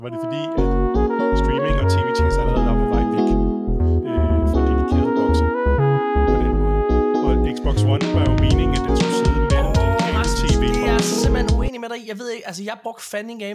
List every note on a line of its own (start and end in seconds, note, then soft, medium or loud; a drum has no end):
0.09 0.60 E4 medium
0.57 0.85 F#1 medium
0.57 0.84 A#3 medium
0.57 0.84 C#4 medium
0.57 0.84 F#4 medium
0.57 0.97 F#4 medium
0.57 0.85 A#4 medium
0.94 1.04 A#1 medium
0.94 1.12 A#3 medium
0.94 1.12 C#4 medium
0.94 1.12 F#4 medium
0.94 1.13 G#4 medium
0.94 1.07 G#4 medium
1.08 1.60 A#4 medium
1.19 1.90 A#3 medium
1.19 1.91 C#4 medium
1.19 1.91 F#4 medium
1.19 1.91 C#5 medium
1.32 1.50 G#1 medium
1.58 1.82 C#5 medium
1.69 1.78 F#1 loud
1.81 2.00 F#2 loud
1.81 2.59 A#4 loud
2.18 2.28 D#2 medium
2.31 2.40 F#1 medium
2.43 2.53 F1 medium
2.55 2.83 E1 loud
2.55 2.82 G#3 medium
2.55 2.82 B3 medium
2.55 2.83 E4 medium
2.55 2.83 G#4 medium
2.55 3.56 G#4 medium
2.92 3.02 G#1 medium
2.92 3.10 G#3 medium
2.92 3.11 B3 medium
2.92 3.11 E4 medium
2.92 3.11 G#4 medium
3.17 3.89 G#3 medium
3.17 3.89 B3 medium
3.17 3.89 E4 medium
3.17 3.89 F#4 medium
3.30 3.49 F#1 medium
3.67 3.76 E1 medium
3.79 3.98 E2 loud
4.05 4.51 E4 medium
4.17 4.26 D#2 medium
4.29 4.38 D#2 medium
4.42 4.51 D2 medium
4.53 4.82 C#2 medium
4.53 4.80 B3 medium
4.53 4.81 C#4 medium
4.53 4.81 E4 medium
4.53 4.94 F#4 medium
4.53 4.81 G#4 medium
4.91 5.01 E2 medium
4.91 5.09 B3 medium
4.91 5.09 C#4 medium
4.91 5.09 E4 medium
4.91 5.09 G#4 medium
4.91 5.06 G#4 medium
5.04 5.56 A#4 loud
5.15 5.87 B3 medium
5.15 5.87 C#4 medium
5.15 5.87 E4 medium
5.15 5.88 G#4 medium
5.28 5.47 D#2 medium
5.54 5.80 B4 medium
5.65 5.75 C#2 loud
5.78 5.96 C#3 medium
5.78 6.53 G#4 loud
6.15 6.24 C#2 medium
6.27 6.37 G#1 medium
6.27 6.77 B3 medium
6.27 6.77 D#4 medium
6.27 6.77 F#4 medium
6.27 6.78 G#4 medium
6.40 6.49 A1 medium
6.52 6.80 G#1 loud
6.52 7.48 G#4 medium
6.89 6.99 B1 medium
6.89 7.07 B3 medium
6.89 7.07 D#4 medium
6.89 7.08 F#4 medium
6.89 7.08 G#4 medium
7.14 7.85 B3 medium
7.14 7.86 D#4 medium
7.14 7.86 F#4 medium
7.14 7.86 G#4 medium
7.27 7.45 A#1 medium
7.64 7.73 G#1 medium
7.76 7.95 G#2 loud
8.01 8.53 D#4 medium
8.01 snare medium
8.14 8.23 F#2 medium
8.26 8.35 G#1 medium
8.26 mid tom medium
8.38 8.48 G1 medium
8.38 floor tom medium
8.50 8.79 F#1 loud
8.50 8.77 A#3 medium
8.50 8.77 C#4 medium
8.50 8.78 F#4 medium
8.50 8.90 F#4 medium
8.50 8.78 A#4 medium
8.50 kick loud
8.50 closed hi-hat medium
8.76 closed hi-hat medium
8.87 8.97 A#1 medium
8.87 9.05 A#3 medium
8.87 9.06 C#4 medium
8.87 9.06 F#4 medium
8.87 9.03 G#4 medium
8.87 9.06 A#4 medium
9.00 9.50 A#4 medium
9.00 snare loud
9.00 closed hi-hat medium
9.12 9.84 A#3 medium
9.12 9.84 C#4 medium
9.12 9.84 F#4 medium
9.12 9.84 A#4 medium
9.25 9.44 G#1 medium
9.25 kick medium
9.25 closed hi-hat medium
9.50 9.62 C#5 medium
9.50 kick medium
9.50 closed hi-hat medium
9.62 9.72 F#1 loud
9.74 9.93 F#2 loud
9.74 10.52 A#4 loud
9.74 kick medium
9.74 closed hi-hat medium
9.99 snare loud
9.99 closed hi-hat medium
10.12 10.21 D#2 medium
10.24 10.34 F#1 medium
10.24 closed hi-hat medium
10.37 10.46 F1 medium
10.49 10.77 E1 loud
10.49 10.76 G#3 medium
10.49 10.76 B3 medium
10.49 10.76 E4 medium
10.49 10.76 G#4 medium
10.49 11.49 G#4 medium
10.49 kick loud
10.49 closed hi-hat medium
10.74 closed hi-hat medium
10.86 10.96 G#1 medium
10.86 11.04 G#3 medium
10.86 11.04 B3 medium
10.86 11.04 E4 medium
10.86 11.05 G#4 medium
10.99 snare loud
10.99 closed hi-hat medium
11.11 11.68 G#3 medium
11.11 11.68 B3 medium
11.11 11.68 E4 medium
11.11 11.18 A4 medium
11.18 11.68 A#4 medium
11.24 11.42 F#1 medium
11.24 kick medium
11.24 closed hi-hat medium
11.49 kick medium
11.49 closed hi-hat medium
11.61 11.68 E1 medium